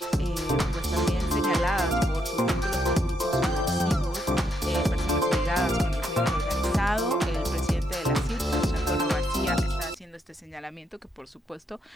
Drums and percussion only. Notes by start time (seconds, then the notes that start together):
0.02 snare, closed hi-hat, shaker
0.13 kick, closed hi-hat, shaker
0.26 closed hi-hat
0.37 snare, open hi-hat, shaker
0.49 closed hi-hat, shaker
0.60 kick, snare, clap, closed hi-hat, shaker
0.73 snare, closed hi-hat
0.84 open hi-hat, shaker
0.97 snare, closed hi-hat, shaker
1.07 kick, closed hi-hat, shaker
1.20 snare, closed hi-hat
1.31 open hi-hat, shaker
1.44 closed hi-hat, shaker
1.54 kick, snare, clap, closed hi-hat, shaker
1.67 closed hi-hat
1.78 open hi-hat, shaker
1.91 closed hi-hat, shaker
2.02 kick, closed hi-hat, shaker
2.15 closed hi-hat
2.26 open hi-hat, shaker
2.38 closed hi-hat, shaker
2.49 kick, snare, clap, closed hi-hat, shaker
2.61 snare, closed hi-hat
2.72 snare, open hi-hat, shaker
2.85 snare, closed hi-hat, shaker
2.96 kick, closed hi-hat, shaker
3.09 closed hi-hat
3.20 open hi-hat, shaker
3.33 closed hi-hat, shaker
3.43 kick, snare, clap, closed hi-hat, shaker
3.56 closed hi-hat
3.67 open hi-hat, shaker
3.80 closed hi-hat, shaker
3.91 kick, closed hi-hat, shaker
4.04 closed hi-hat
4.14 snare, open hi-hat, shaker
4.27 closed hi-hat, shaker
4.38 kick, snare, clap, closed hi-hat, shaker
4.50 snare, closed hi-hat
4.61 open hi-hat, shaker
4.74 snare, closed hi-hat, shaker
4.85 kick, closed hi-hat, shaker
4.98 snare, closed hi-hat
5.09 open hi-hat, shaker
5.22 closed hi-hat, shaker
5.32 kick, snare, clap, closed hi-hat, shaker
5.45 closed hi-hat
5.56 open hi-hat, shaker
5.69 closed hi-hat, shaker
5.80 kick, closed hi-hat, shaker
5.92 closed hi-hat
6.03 clap, open hi-hat, shaker
6.16 closed hi-hat, shaker
6.27 kick, snare, clap, closed hi-hat, shaker
6.39 snare, closed hi-hat
6.50 snare, open hi-hat, shaker
6.63 snare, closed hi-hat, shaker
6.74 kick, closed hi-hat, shaker
6.87 closed hi-hat
6.98 open hi-hat, shaker
7.11 closed hi-hat, shaker
7.21 kick, snare, clap, closed hi-hat, shaker
7.34 closed hi-hat
7.45 open hi-hat, shaker
7.58 closed hi-hat, shaker
7.69 kick, closed hi-hat, shaker
7.82 closed hi-hat
7.92 snare, open hi-hat, shaker
8.05 closed hi-hat, shaker
8.16 kick, snare, clap, closed hi-hat, shaker
8.29 snare, closed hi-hat
8.40 open hi-hat, shaker
8.52 snare, closed hi-hat, shaker
8.63 kick, closed hi-hat, shaker
8.76 snare, closed hi-hat
8.87 open hi-hat, shaker
9.00 closed hi-hat, shaker
9.10 kick, snare, clap, closed hi-hat, shaker
9.23 closed hi-hat
9.33 open hi-hat, shaker
9.47 closed hi-hat, shaker
9.58 kick, closed hi-hat, shaker
9.70 closed hi-hat
9.82 open hi-hat, shaker